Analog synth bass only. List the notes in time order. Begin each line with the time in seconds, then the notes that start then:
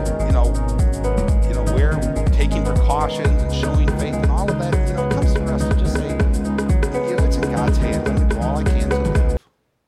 Already playing: G#1
0.19 G#1
1.18 D#1
1.28 G#1
2.16 G#1
3.25 C#2
4.13 C#2
5.11 G#1
5.22 C#2
6.09 C#2
7.19 C#2
8.06 C#2
9.04 G#1
9.15 C#2